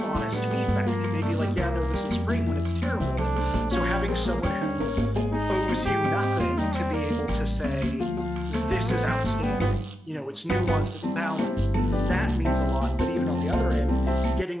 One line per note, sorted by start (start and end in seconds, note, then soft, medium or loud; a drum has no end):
0.00 0.11 G3 medium
0.00 0.35 A3 loud
0.00 0.11 G4 medium
0.00 0.11 A4 medium
0.14 0.65 A2 medium
0.14 0.29 E3 medium
0.14 0.29 E4 medium
0.14 0.30 E5 medium
0.14 high conga soft
0.14 short guiro medium
0.32 0.47 G3 medium
0.32 0.89 B3 loud
0.32 0.47 G4 medium
0.32 0.47 A4 medium
0.32 high conga soft
0.32 low conga medium
0.32 high timbale medium
0.32 long guiro medium
0.32 claves medium
0.50 0.79 G3 medium
0.50 0.79 G4 medium
0.50 0.80 A4 medium
0.50 high conga soft
0.50 low conga medium
0.50 high timbale medium
0.68 1.52 G2 medium
0.68 high conga medium
0.68 high timbale medium
0.68 short guiro medium
0.86 1.15 F3 medium
0.86 1.22 A#3 loud
0.86 1.15 F4 medium
0.86 1.16 F5 medium
0.86 high conga medium
0.86 short guiro medium
1.04 high conga soft
1.04 high timbale medium
1.04 long guiro medium
1.04 claves medium
1.21 1.30 A3 medium
1.21 1.51 A#3 medium
1.21 1.51 A#4 medium
1.21 1.51 D5 medium
1.21 high conga soft
1.21 high timbale medium
1.40 1.48 G3 medium
1.40 high conga loud
1.40 short guiro medium
1.57 1.91 C2 medium
1.57 1.86 E3 medium
1.57 2.25 A#3 medium
1.57 1.87 E4 medium
1.57 1.87 E5 medium
1.57 high timbale medium
1.57 short guiro medium
1.57 claves medium
1.75 high conga soft
1.75 long guiro medium
1.93 2.09 E2 medium
1.93 2.22 G3 medium
1.93 2.23 G4 medium
1.93 2.23 A#4 medium
1.93 high conga soft
1.93 high timbale medium
2.10 2.94 F2 medium
2.10 high conga medium
2.10 high timbale medium
2.10 short guiro medium
2.10 claves medium
2.28 2.43 E3 medium
2.28 2.43 E4 medium
2.28 2.44 E5 medium
2.28 high conga medium
2.28 short guiro medium
2.46 2.76 E3 medium
2.46 2.76 E4 medium
2.46 2.76 E5 medium
2.46 high conga soft
2.46 long guiro medium
2.65 high timbale medium
2.82 2.97 A3 medium
2.82 3.16 C4 medium
2.82 2.97 A4 medium
2.82 2.98 C5 medium
2.82 high conga loud
2.82 high timbale medium
2.82 short guiro medium
2.82 claves medium
3.00 3.50 C2 medium
3.00 3.15 E3 medium
3.00 3.15 E4 medium
3.00 3.15 E5 medium
3.00 high conga soft
3.00 short guiro medium
3.17 3.33 A3 medium
3.17 3.68 D4 medium
3.17 3.33 A4 medium
3.17 3.33 C5 medium
3.17 high conga soft
3.17 low conga medium
3.17 high timbale medium
3.17 long guiro medium
3.17 claves medium
3.36 3.65 A3 medium
3.36 3.65 A4 medium
3.36 3.66 C5 medium
3.36 high conga soft
3.36 low conga medium
3.36 high timbale medium
3.54 4.37 A#1 medium
3.54 high conga medium
3.54 high timbale medium
3.54 low timbale medium
3.54 short guiro medium
3.71 4.01 F3 medium
3.71 4.04 C#4 loud
3.71 4.01 F4 medium
3.71 4.01 F5 medium
3.71 high conga medium
3.71 short guiro medium
3.89 high conga soft
3.89 high timbale medium
3.89 long guiro medium
3.89 claves medium
4.07 4.37 G#3 medium
4.07 4.26 C4 medium
4.07 4.37 G#4 medium
4.07 4.37 A#4 medium
4.07 high conga soft
4.07 high timbale medium
4.25 4.42 A#3 medium
4.25 high conga medium
4.25 short guiro medium
4.42 4.76 D#2 medium
4.42 4.73 G3 medium
4.42 5.10 C#4 medium
4.42 4.73 G4 medium
4.42 4.73 G5 medium
4.42 high conga soft
4.42 high timbale medium
4.42 short guiro medium
4.42 claves medium
4.62 high conga soft
4.62 high timbale medium
4.62 long guiro medium
4.79 4.95 A1 medium
4.79 5.09 A#3 medium
4.79 5.09 A#4 medium
4.79 5.09 C#5 medium
4.79 high conga soft
4.79 high timbale medium
4.97 5.80 G#1 medium
4.97 high conga medium
4.97 low timbale medium
4.97 short guiro medium
4.97 claves medium
5.15 5.30 G#3 medium
5.15 5.30 G#4 medium
5.15 5.30 G#5 medium
5.15 high conga medium
5.15 low timbale medium
5.15 short guiro medium
5.32 5.62 G#3 medium
5.32 5.82 D#4 loud
5.32 5.62 G#4 medium
5.32 5.62 G#5 medium
5.32 high conga soft
5.32 long guiro medium
5.51 high conga soft
5.51 high timbale medium
5.68 5.83 C4 medium
5.68 5.83 C5 medium
5.68 5.83 D#5 medium
5.68 high conga loud
5.68 high timbale medium
5.68 short guiro medium
5.68 claves medium
5.85 6.36 G#2 medium
5.85 6.01 G#3 medium
5.85 6.35 G4 loud
5.85 6.01 G#4 medium
5.85 6.01 G#5 medium
5.85 high conga soft
5.85 short guiro medium
6.04 6.19 C4 medium
6.04 6.19 C5 medium
6.04 6.19 D#5 medium
6.04 high conga soft
6.04 low conga medium
6.04 high timbale medium
6.04 long guiro medium
6.04 claves medium
6.22 6.51 C4 medium
6.22 6.51 C5 medium
6.22 6.52 D#5 medium
6.22 high conga soft
6.22 high timbale medium
6.39 7.23 E2 medium
6.39 6.59 F4 loud
6.39 high conga medium
6.39 high timbale medium
6.39 short guiro medium
6.58 6.87 G3 medium
6.58 6.76 D#4 medium
6.58 6.87 G4 medium
6.58 6.87 G5 medium
6.58 high conga medium
6.58 short guiro medium
6.75 6.95 C4 loud
6.75 high conga soft
6.75 high timbale medium
6.75 long guiro medium
6.75 claves medium
6.93 7.22 A#3 medium
6.93 7.46 A#3 medium
6.93 7.22 A#4 medium
6.93 7.22 D5 medium
6.93 high conga soft
6.93 high timbale medium
7.10 high conga loud
7.10 short guiro medium
7.28 7.62 A1 medium
7.28 7.57 G3 medium
7.28 7.58 G4 medium
7.28 7.58 G5 medium
7.28 high timbale medium
7.28 short guiro medium
7.28 claves medium
7.47 high conga soft
7.47 long guiro medium
7.63 7.81 C#2 medium
7.63 7.93 C#4 medium
7.63 7.93 C#5 medium
7.63 7.93 E5 medium
7.63 high conga soft
7.63 high timbale medium
7.82 8.66 D2 medium
7.82 high conga medium
7.82 high timbale medium
7.82 short guiro medium
7.82 claves medium
7.99 8.14 F3 medium
7.99 8.14 F4 medium
7.99 8.15 F5 medium
7.99 high conga medium
7.99 short guiro medium
8.17 8.47 F3 medium
8.17 8.47 F4 medium
8.17 8.47 F5 medium
8.17 high conga soft
8.17 long guiro medium
8.36 high conga soft
8.36 high timbale medium
8.53 8.90 A3 medium
8.53 8.68 A3 medium
8.53 8.68 A4 medium
8.53 8.69 C5 medium
8.53 high conga loud
8.53 high timbale medium
8.53 short guiro medium
8.53 claves medium
8.71 9.21 A1 medium
8.71 8.86 F3 medium
8.71 8.86 F4 medium
8.71 8.86 F5 medium
8.71 high conga soft
8.71 short guiro medium
8.89 9.04 A3 medium
8.89 9.06 B3 loud
8.89 9.04 A4 medium
8.89 9.04 C5 medium
8.89 high conga soft
8.89 low conga medium
8.89 high timbale medium
8.89 long guiro medium
8.89 claves medium
9.07 9.36 A3 medium
9.07 9.23 C4 loud
9.07 9.36 A4 medium
9.07 9.37 C5 medium
9.07 high conga soft
9.07 low conga medium
9.07 high timbale medium
9.24 9.58 G1 medium
9.24 9.44 A3 medium
9.24 high conga medium
9.24 high timbale medium
9.24 short guiro medium
9.43 9.57 G3 medium
9.43 9.61 B3 loud
9.43 9.57 G4 medium
9.43 9.57 G5 medium
9.43 high conga medium
9.43 short guiro medium
9.60 9.73 G1 loud
9.60 9.69 B3 medium
9.60 9.72 F4 medium
9.60 9.72 G4 medium
9.60 9.72 B4 loud
9.60 low conga medium
9.60 high timbale loud
9.60 long guiro medium
9.60 claves loud
10.49 10.63 G1 loud
10.49 10.58 B3 loud
10.49 10.61 F4 loud
10.49 10.61 G4 loud
10.49 10.61 B4 medium
10.49 low conga loud
10.49 high timbale loud
10.49 long guiro loud
10.49 claves loud
10.67 10.81 G1 loud
10.67 10.76 B3 loud
10.67 10.79 F4 loud
10.67 10.79 G4 medium
10.67 10.79 B4 loud
10.67 low conga loud
10.67 high timbale medium
10.67 long guiro loud
10.67 claves loud
11.02 11.70 E3 medium
11.02 11.71 G3 medium
11.02 11.71 C4 medium
11.02 high conga soft
11.02 low agogo medium
11.22 high conga soft
11.22 low agogo medium
11.39 11.89 E4 medium
11.39 11.89 G4 medium
11.39 11.72 C5 medium
11.39 11.88 E5 medium
11.39 high conga loud
11.39 low agogo loud
11.39 short guiro medium
11.39 claves medium
11.57 12.06 G1 medium
11.57 high conga soft
11.57 short guiro medium
11.74 12.25 F3 medium
11.74 12.25 A3 medium
11.74 12.26 B3 medium
11.74 high conga soft
11.74 low conga medium
11.74 low agogo loud
11.74 long guiro medium
11.74 claves medium
11.92 12.26 D4 medium
11.92 12.26 G4 medium
11.92 12.25 B4 medium
11.92 12.25 D5 medium
11.92 high conga soft
11.92 low conga medium
12.10 12.93 C2 medium
12.10 high conga medium
12.10 low agogo medium
12.10 short guiro medium
12.28 high conga medium
12.28 short guiro medium
12.45 12.69 E3 medium
12.45 12.69 G3 medium
12.45 12.69 C4 medium
12.45 12.95 E4 medium
12.45 12.95 G4 medium
12.45 12.95 C5 medium
12.45 12.95 E5 loud
12.45 high conga soft
12.45 low agogo loud
12.45 long guiro medium
12.45 claves medium
12.64 high conga soft
12.81 high conga loud
12.81 low agogo medium
12.81 short guiro medium
12.99 13.49 F2 medium
12.99 13.15 C4 medium
12.99 13.32 F4 medium
12.99 13.32 A4 medium
12.99 13.32 C5 medium
12.99 high conga soft
12.99 low agogo loud
12.99 short guiro medium
12.99 claves medium
13.16 13.67 F3 medium
13.16 13.67 A3 soft
13.16 13.68 C4 medium
13.16 high conga soft
13.16 long guiro medium
13.35 high conga soft
13.35 low agogo medium
13.52 14.36 C2 medium
13.52 13.86 F4 medium
13.52 14.03 A4 medium
13.52 14.02 C5 medium
13.52 13.86 F5 medium
13.52 high conga medium
13.52 low agogo loud
13.52 short guiro medium
13.52 claves medium
13.70 high conga medium
13.70 short guiro medium
13.88 14.39 E3 medium
13.88 14.39 G3 medium
13.88 14.39 C4 medium
13.88 high conga soft
13.88 low agogo medium
13.88 long guiro medium
14.07 14.40 E4 medium
14.07 14.40 G4 medium
14.07 14.40 C5 medium
14.07 14.40 E5 loud
14.07 low agogo medium
14.24 high conga medium
14.24 low agogo loud
14.24 short guiro medium
14.24 claves medium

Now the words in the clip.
honest feedback. It may be mm-hmm. like yeah no this is great when it's terrible. And so having someone who owes you nothing to be able to say this is outstanding. You know mm-hmm. it's nuanced it's balanced. That means a lot. But even on the other end getting